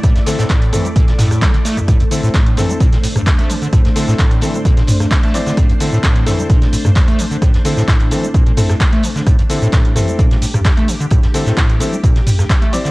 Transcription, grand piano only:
\new Staff \with { instrumentName = "Grand piano" } { \time 4/4 \key a \phrygian \tempo 4 = 130 r8 <c' e' a'>8 r8 <c' e' a'>16 r2 r16 | r8 <c' e' a'>8 r8 <c' e' a'>8 r2 | r8 <c' e' a'>8 r8 <c' e' a'>16 r4. r16 <c' e' d''>8 | r8 <c' e' a'>8 r8 <c' e' a'>8 r2 |
r8 <c' e' a'>8 r8 <c' e' a'>16 r8. <c' e' a'>16 r4 r16 | r8 <c' e' a'>8 r8 <c' e' a'>8 r2 | r8 <c' e' a'>8 r8 <c' e' a'>16 r4. r16 <c' e' d''>8 | }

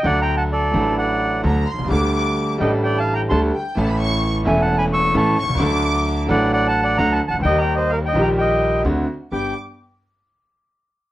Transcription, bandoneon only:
\new Staff \with { instrumentName = "Bandoneon" } { \time 4/4 \key d \phrygian \tempo 4 = 130 \tuplet 3/2 { <d'' fis''>8 <g'' bes''>8 <fis'' a''>8 } <a' d''>4 <d'' fis''>4 r4 | r4. <ees'' g''>8 \tuplet 3/2 { <d'' g''>8 <f'' a''>8 <g'' bes''>8 } <a'' c'''>8 r8 | r4 \tuplet 3/2 { r8. <e'' aes''>8 <fis'' a''>16~ <fis'' a''>16 <aes'' b''>8 <cis''' e'''>8. } <a'' cis'''>8 r8 | r4. <d'' fis''>8 \tuplet 3/2 { <d'' fis''>8 <fis'' a''>8 <d'' fis''>8 <fis'' bes''>8 <fis'' a''>8 <fis'' a''>8 } |
\tuplet 3/2 { <ees'' g''>8 <g'' bes''>8 <c'' ees''>8 <bes' f''>8 <ees'' g''>8 <g'' bes''>8 } <ees'' g''>4 r4 | g''8 r2. r8 | }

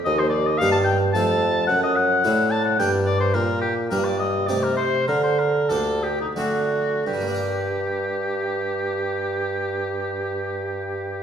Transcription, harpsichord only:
\new Staff \with { instrumentName = "Harpsichord" } { \time 3/4 \key g \minor \tempo 4 = 99 ees,4 <g, bes ees' g'>4 <f, a c' a'>4 | fis,4 <a, c' d' a'>4 <g, bes d' g'>4 | bes,4 <g, bes d' g'>4 <c a ees' g'>4 | d4 <d, bes d' g'>4 <d a c' d'>4 |
<g, g bes d' bes'>2.~ | <g, g bes d' bes'>2. | }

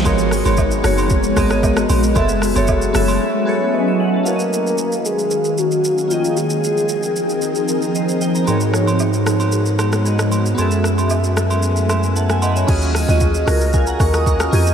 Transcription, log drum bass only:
\new Staff \with { instrumentName = "Log drum bass" } { \clef bass \time 4/4 \key ees \minor \tempo 4 = 114 aes,,8. aes,,8. ges,,4 aes,,4 bes,,8 | ges,,8. ges,,8. ges,,8 r2 | r1 | r1 |
r1 | r1 | ees,8. ees,8. des,4 ees,4 f,8 | }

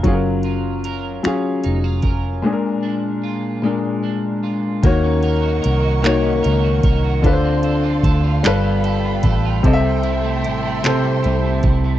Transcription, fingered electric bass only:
\new Staff \with { instrumentName = "Fingered electric bass" } { \clef bass \time 6/8 \key ges \lydian \tempo 4. = 50 ges,,4. r8 f,,4 | r2. | ees,4 c,4 des,8 c,8 | d,4 d,8 g,,4 a,,8 |
c,4 a,,4 c,8 c,8 | }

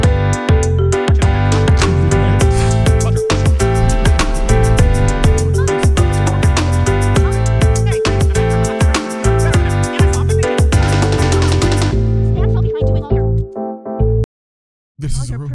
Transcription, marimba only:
\new Staff \with { instrumentName = "Marimba" } { \time 4/4 \key a \minor \tempo 4 = 101 b'16 r8 a'16 r16 g'16 g'16 r8. a'16 r16 g'16 r16 g'16 r16 | g'16 r8 a'16 r16 a'16 r8 g'8. r8. a'16 r16 | b'16 r8 a'16 r16 g'16 g'16 r16 f'8. r8. g'16 r16 | g'16 r8 a'16 r16 a'16 g'16 r16 a'8. r8. g'16 r16 |
f'16 r8 g'16 r16 a'16 b'16 r8. a'16 r16 g'16 r16 f'16 r16 | g'16 r8 a'16 r16 a'16 c''16 r16 g'8. r8. a'16 r16 | }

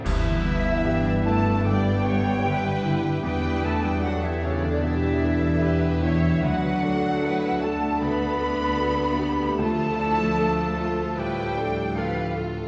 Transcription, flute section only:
\new Staff \with { instrumentName = "Flute section" } { \time 4/4 \key g \major \tempo 4 = 76 e''4. a''8 g''2 | g''8 a''16 g''16 fis''16 e''16 cis''16 d''16 e''4. e''8 | fis''4. a''8 b''2 | a''2 g''4 f''8 r8 | }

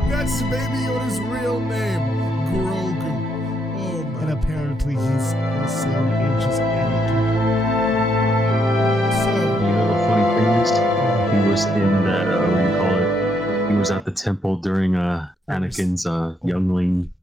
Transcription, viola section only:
\new Staff \with { instrumentName = "Viola section" } { \clef bass \time 4/4 \key a \minor \tempo 4 = 52 << { e'4 e'2. | e'1 | e'1 | } \\ { c'4 c'2~ c'8. r16 | c16 e16 a16 c'16 a16 e16 c16 e16 a16 c'16 a16 e16 c16 e16 a16 c'16 | d16 e16 gis16 b16 gis16 e16 d16 e16 gis16 b16 gis16 e16 d16 e16 gis16 b16 | } >> }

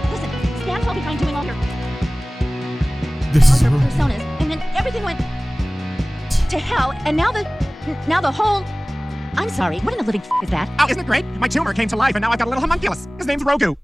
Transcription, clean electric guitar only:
\new Staff \with { instrumentName = "Clean electric guitar" } { \time 4/4 \key b \major \tempo 4 = 150 cis''8. b'8. ais'8. ais'8. cis''8 b'8~ | b'2. r4 | r8 fis'8 gis'8 b'4 cis''8 dis''8 fis''8 | fis''2 r2 |
r4 \tuplet 3/2 { gis''4 fis''8 gis''8 fis''8 dis''8 cis''8 b'4~ } | b'2~ b'8 r4. | r1 | r1 | }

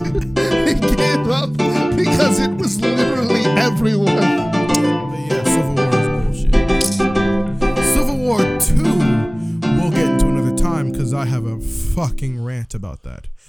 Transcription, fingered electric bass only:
\new Staff \with { instrumentName = "Fingered electric bass" } { \clef bass \time 4/4 \key c \major \tempo 4 = 194 c,2 g,,4 d,4 | d,2 a,,4 g,4 | c,2 g,,4 d,4 | d,2 a,,4 a,,4 |
c,2 g,,4 d,4 | c,2 g,4 g,4 | c,2 g,,4 g,,4 | d,2 a,,4 d,4 |
c,1~ | c,1 | }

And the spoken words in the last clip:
he gave up because it was literally everyone. but yeah, Civil War is bullshit at the end of the day. Civil War 2 we'll get into another time because I have a fucking rant about that.